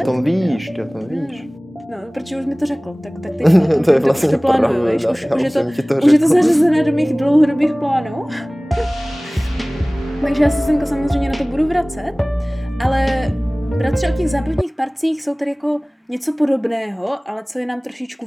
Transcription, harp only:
0.00 0.67 A#3 medium
0.00 0.44 D4 medium
0.00 0.24 A#4 medium
0.24 1.54 A#4 medium
0.45 3.25 D4 medium
0.68 1.32 A#3 medium
1.33 3.78 A#3 medium
1.54 3.66 A#4 medium
1.76 2.41 F5 medium
1.98 2.63 F4 medium
2.20 2.83 F3 medium
2.41 4.07 F5 medium
2.63 3.28 F4 medium
2.84 3.49 F3 medium
3.28 3.93 F4 medium
3.50 4.14 F3 loud
3.72 5.17 A5 medium
3.93 6.45 F4 medium
4.15 4.79 F3 medium
4.80 5.29 F3 medium
5.02 6.68 F5 medium
5.23 5.88 A#4 loud
5.46 6.10 D4 medium
5.67 6.32 A#3 medium
5.89 7.19 A#4 medium
6.11 6.76 D4 medium
6.33 6.97 A#3 medium
6.76 7.40 D4 medium
6.97 7.63 A#3 medium
7.19 8.49 A#4 medium
7.40 10.20 D4 medium
7.63 8.28 A#3 medium
8.28 11.50 A#3 medium
8.50 10.62 A#4 medium

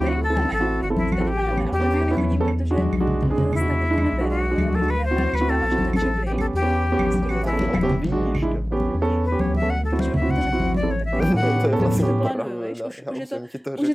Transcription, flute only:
0.00 0.10 G4 medium
0.09 0.23 F#4 medium
0.23 0.51 A4 loud
0.53 0.80 A4 medium
0.83 0.89 F#4 medium
0.97 1.14 E4 medium
1.12 1.29 F#4 medium
1.27 1.57 G4 medium
1.73 2.14 G4 medium
3.54 4.25 E4 medium
4.29 4.76 F#4 medium
4.75 4.92 A4 medium
4.90 5.04 B4 loud
5.05 5.37 C5 loud
5.35 5.51 B4 loud
5.50 5.94 A4 loud
5.96 6.23 A4 medium
6.26 6.32 G4 medium
6.40 6.46 A4 medium
6.55 7.32 G4 loud
7.30 7.45 F#4 medium
7.46 8.01 E4 medium
9.25 9.42 B4 medium
9.41 9.55 C#5 medium
9.55 9.72 E5 medium
9.70 9.84 F#5 medium
9.85 10.02 A4 medium
10.00 10.15 C5 medium
10.15 10.32 E5 medium
10.30 10.75 F#5 medium
10.76 10.92 D5 medium
10.91 11.05 C#5 medium
11.05 11.22 E5 medium
11.20 11.35 G5 medium
11.36 11.63 F#5 medium
12.25 12.30 E5 medium

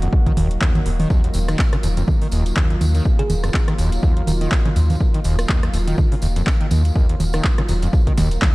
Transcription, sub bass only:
0.37 0.57 D#1 loud
0.86 1.06 D#1 medium
1.35 1.55 D#1 loud
1.83 2.03 D#1 medium
2.32 2.52 D#1 loud
2.81 3.01 D#2 medium
3.30 3.50 D#1 loud
3.78 3.98 D#1 medium
4.27 4.47 D#1 loud
4.76 4.96 D#2 medium
5.25 5.45 D#1 loud
5.74 5.94 D#1 medium
6.22 6.42 D#1 loud
6.71 6.91 D#2 medium
7.20 7.40 D#1 loud
7.69 7.89 D#1 medium
8.17 8.37 D#1 loud

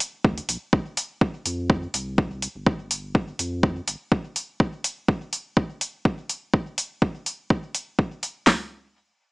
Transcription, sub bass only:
0.24 0.40 D2 medium
0.49 0.57 A#1 medium
0.73 0.81 C2 loud
1.46 1.87 F2 loud
1.94 2.47 C2 medium
2.55 3.32 G1 medium
3.39 3.81 F2 medium
3.88 3.95 G1 medium

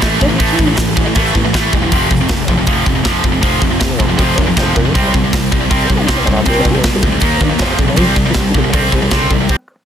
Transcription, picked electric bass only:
0.02 0.17 A1 medium
0.21 0.36 A1 medium
0.40 0.54 A1 loud
0.59 0.74 A1 medium
0.78 0.92 A1 medium
0.96 1.11 A1 medium
1.16 1.30 A1 medium
1.35 1.50 A1 medium
1.54 1.69 A1 loud
1.73 1.87 E1 medium
1.92 2.07 F1 medium
2.11 2.25 F1 medium
2.30 2.44 F1 medium
2.48 2.63 F1 medium
2.67 2.82 F1 medium
2.86 3.01 F1 medium
3.05 3.20 F1 medium
3.23 3.38 F1 medium
3.43 3.57 F1 medium
3.62 3.76 F1 medium
3.81 3.96 F1 medium
4.00 4.14 F1 medium
4.19 4.33 F1 medium
4.38 4.53 F1 medium
4.57 4.71 F1 medium
4.76 4.91 F1 medium
4.95 5.10 C2 medium
5.14 5.29 C2 medium
5.33 5.47 C2 medium
5.52 5.67 C2 medium
5.71 5.85 C2 medium
5.90 6.04 C2 medium
6.09 6.23 C2 medium
6.27 6.42 C2 medium
6.46 6.61 C2 medium
6.65 6.80 C2 medium
6.84 6.99 C2 medium
7.03 7.18 D2 medium
7.22 7.36 D#2 medium
7.41 7.55 D#2 medium
7.60 7.74 F1 medium
7.79 7.93 B1 medium
7.97 8.12 C2 loud
8.16 8.31 C2 medium
8.35 8.50 C2 medium
8.55 8.69 C2 medium
8.73 8.88 C2 medium
8.92 9.07 C2 medium
9.11 9.26 C2 medium
9.31 9.45 C2 medium
9.49 9.57 C2 medium

